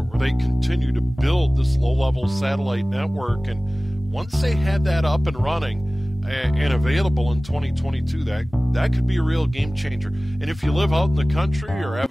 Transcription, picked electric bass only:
0.14 1.07 B1 medium
1.18 2.12 C2 medium
2.23 3.16 G2 medium
3.28 4.21 G1 medium
4.33 5.26 D2 medium
5.39 6.32 G1 medium
6.44 7.37 D2 medium
7.49 8.42 E1 medium
8.53 9.46 B1 medium
9.58 10.52 G1 medium
10.63 11.57 D2 medium

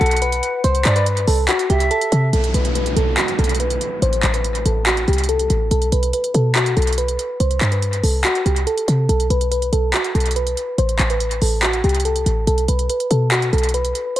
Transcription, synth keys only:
0.01 0.18 A4 medium
0.22 0.62 B4 medium
0.64 0.94 C5 loud
0.96 1.26 B4 medium
1.28 1.45 A4 medium
1.49 1.66 F#4 medium
1.70 1.87 G4 medium
1.91 2.31 A4 medium
2.33 2.50 A4 loud
2.54 2.71 B4 medium
2.75 2.92 B4 medium
2.97 3.14 A4 loud
3.17 3.35 F#4 medium
3.39 3.56 A4 medium
3.60 4.00 B4 medium
4.02 4.32 C5 loud
4.34 4.64 B4 medium
4.66 4.83 A4 medium
4.87 5.04 F#4 medium
5.08 5.25 G4 medium
5.29 5.69 A4 medium
5.71 5.88 A4 loud
5.92 6.09 B4 medium
6.14 6.31 B4 medium
6.34 6.51 A4 medium
6.56 6.73 F#4 medium
6.76 6.94 A4 medium
6.98 7.38 B4 medium
7.40 7.70 C5 loud
7.72 8.02 B4 medium
8.04 8.21 A4 medium
8.25 8.42 F#4 medium
8.46 8.63 G4 medium
8.67 9.07 A4 medium
9.09 9.26 A4 loud
9.30 9.47 B4 medium
9.51 9.68 B4 medium
9.73 9.90 A4 loud
9.94 10.11 F#4 medium
10.15 10.32 A4 medium
10.36 10.76 B4 medium
10.78 11.08 C5 loud
11.10 11.40 B4 medium
11.42 11.59 A4 medium
11.63 11.80 F#4 medium
11.84 12.01 G4 medium
12.05 12.45 A4 medium
12.47 12.64 A4 loud
12.68 12.85 B4 medium
12.90 13.07 B4 medium
13.10 13.28 A4 medium
13.32 13.49 F#4 medium
13.53 13.70 A4 medium
13.74 14.14 B4 medium
14.16 14.19 C5 loud

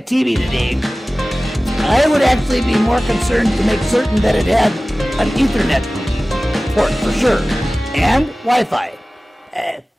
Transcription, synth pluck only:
1.19 1.38 C5 medium
2.74 3.07 G#4 medium
3.09 3.17 F4 medium
3.21 3.29 F4 medium
5.00 5.19 C5 medium
6.31 6.39 C5 medium
6.43 6.51 C5 medium
6.79 7.15 D#5 medium

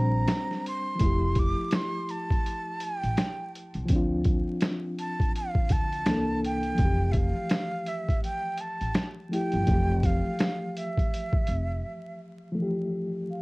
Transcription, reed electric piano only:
0.00 1.02 G3 medium
0.00 1.02 C4 medium
0.00 1.02 D4 medium
0.00 1.02 A#4 medium
0.00 1.02 C5 soft
0.95 3.83 F3 medium
0.95 3.84 A3 medium
1.02 3.86 E4 medium
1.02 3.88 G4 medium
3.86 6.00 F3 medium
3.86 6.02 C4 medium
3.93 6.04 D4 medium
3.93 6.05 F4 medium
6.06 6.78 E3 medium
6.06 6.79 A#3 medium
6.06 6.80 D4 medium
6.11 6.81 A4 medium
6.74 9.25 F3 medium
6.74 9.27 A3 medium
6.81 9.29 E3 medium
6.81 9.30 G4 medium
9.29 9.62 F3 soft
9.29 9.65 A3 soft
9.29 9.68 E4 soft
9.34 9.69 G4 medium
9.63 12.50 F3 medium
9.63 12.52 A3 medium
9.70 12.54 E3 medium
9.70 12.56 G4 medium
12.52 13.42 F3 medium
12.52 13.42 A3 medium
12.59 13.42 E3 medium
12.59 13.42 G4 medium

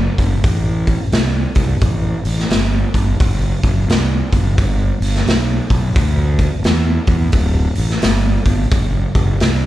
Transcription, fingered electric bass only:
0.18 0.38 F#1 medium
0.44 0.96 A1 medium
1.13 1.45 C2 medium
1.56 1.75 C2 medium
1.82 2.14 A1 medium
2.25 2.45 A1 medium
2.50 2.83 G1 medium
2.94 3.14 G1 medium
3.20 3.52 F#1 medium
3.63 3.83 F#1 medium
3.88 4.21 C2 medium
4.32 4.52 F#1 medium
4.58 4.90 G1 medium
5.00 5.20 G1 medium
5.26 5.59 B1 medium
5.70 5.89 B1 medium
5.96 6.47 D2 medium
6.65 6.97 E2 medium
7.08 7.27 E2 medium
7.33 7.66 D1 medium
7.78 7.97 A1 medium
8.04 8.36 G1 medium
8.46 8.65 G1 medium
8.72 9.04 F#1 medium
9.15 9.34 F#1 medium
9.41 9.66 C2 medium

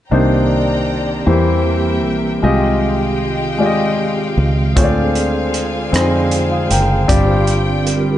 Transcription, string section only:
0.10 2.41 C5 medium
0.10 1.26 D5 soft
0.10 1.25 G5 soft
0.10 1.26 A#5 medium
1.27 2.42 A#4 soft
1.27 2.42 E5 soft
1.27 2.41 G5 medium
2.42 4.74 G#3 medium
2.42 4.74 D#5 soft
2.42 8.18 F5 medium
2.42 4.74 G5 medium
4.75 8.18 C5 medium
4.75 7.07 D5 medium
4.75 7.07 G#5 medium
7.09 8.18 D5 medium
7.09 8.18 G5 medium

